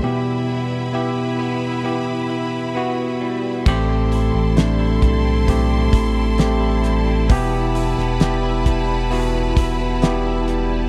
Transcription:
<<
  \new Staff \with { instrumentName = "String section" } { \time 4/4 \key e \minor \tempo 4 = 66 << { <b' b''>1 | <a' c'''>1 | <b' b''>1 | } \\ { <e' e''>1 | <e' a''>1~ | <e' a''>1 | } >> }
  \new Staff \with { instrumentName = "Tine electric piano" } { \time 4/4 \key e \minor <b e' g'>4 <b e' g'>4 <b e' g'>4 <b e' fis'>4 | <a c' g'>4 <a c' d'>4 <a c' g'>4 <a c' g'>4 | <b e' g'>4 <b e' g'>4 <b e' fis'>4 <b e' g'>4 | }
  \new Staff \with { instrumentName = "Tine electric piano" } { \clef bass \time 4/4 \key e \minor b,4. r2 r8 | <a, e>4. r2 r8 | b,4. r2 r8 | }
  \new Staff \with { instrumentName = "Clean electric guitar" } { \time 4/4 \key e \minor e,8 b8 e'8 b8 e8 e'8 b8 g8 | a,16 c'16 e'16 c'16 g16 e'16 g16 c'16 a,16 c'16 e'16 c'16 g16 e'16 g16 c'16 | e,16 b16 e'16 b16 g16 e'16 g16 b16 e,16 b16 e'16 b16 g16 e'16 g16 b16 | }
  \new Staff \with { instrumentName = "Sub bass" } { \clef bass \time 4/4 \key e \minor r1 | a,,8. a,,8. b,,4 a,,4. | e,,8. e,,16 e,,4. e,,4. | }
  \new DrumStaff \with { instrumentName = "Drums" } \drummode { \time 4/4 r4 r4 r4 r4 | <cymc bd>8 <hho hhp>8 <hho hhp sn>8 <hho hhp bd>8 <hho hhp bd>8 <hho hhp bd>8 <hho hhp sn>8 <hho hhp>8 | <hho hhp bd>8 <hho hhp>16 sn16 <hho hhp sn>8 <hho hhp bd>8 <hho hhp>8 <hho hhp bd>8 <hho hhp sn>8 <hho hhp>8 | }
>>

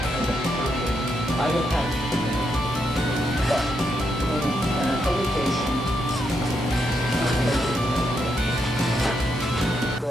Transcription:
<<
  \new Staff \with { instrumentName = "Lead electric guitar" } { \time 4/4 \key e \minor \tempo 4 = 144 e''4 d''8 e''4 e''8 d''4 | b'2 d''8 e''8 fis''4 | e''4 d''8 e''4 d''8 e''4 | d''2. r4 |
g''2 e''8 d''4 e''8 | fis''8 a''8 a''8 b''4 e''8 fis''4 | }
  \new Staff \with { instrumentName = "Distorted electric guitar" } { \clef bass \time 4/4 \key e \minor <e, b, e>1 | <d a d'>1 | <g, d g>1 | <g, d g>1 |
<e, b, e>1 | <d a d'>1 | }
  \new Staff \with { instrumentName = "Fingered electric bass" } { \clef bass \time 4/4 \key e \minor e,,8 e,,8 e,,8 e,,8 d,8 a,,8 e,,8 cis,8 | d,8 d,8 a,4 d,8 d,8 d,8 d,8 | g,,8 g,,8 g,,8 g,,8 e,8 b,,8 g,,8 e,,8 | g,,8 g,,8 d,4 g,,8 g,,8 g,,8 d,8 |
e,,8 e,,8 e,,8 e,,8 d,8 a,,8 e,,8 cis,8 | d,8 d,8 a,4 d,8 d,8 d,8 fis,,8 | }
  \new DrumStaff \with { instrumentName = "Drums" } \drummode { \time 4/4 <cymc bd>8 <bd cymr>8 <cymr sn>8 <bd cymr>8 <bd cymr>8 cymr8 <bd cymr sn>8 cymr8 | <bd cymr>8 <bd cymr>16 sn16 <cymr sn>8 <bd cymr>8 <bd cymr>8 cymr8 <bd cymr sn>8 cymr8 | <bd cymr>8 <bd cymr>16 sn16 <cymr sn>8 <bd cymr>8 <bd cymr>8 cymr8 <bd cymr sn>8 cymr8 | <bd cymr>8 <bd cymr>16 sn16 <cymr sn>8 <bd cymr>8 <bd cymr>8 cymr8 <bd cymr sn>8 cymr8 |
<cymc bd>8 <bd cymr>8 <cymr sn>8 <bd cymr>8 <bd cymr>8 cymr8 <bd cymr sn>8 cymr8 | <bd cymr>8 <bd cymr>8 <cymr sn>8 <bd cymr>8 <bd cymr>8 cymr8 <bd cymr sn>8 cymr8 | }
>>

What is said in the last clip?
okay, okay. I don't have, in, in a publication, okay? Go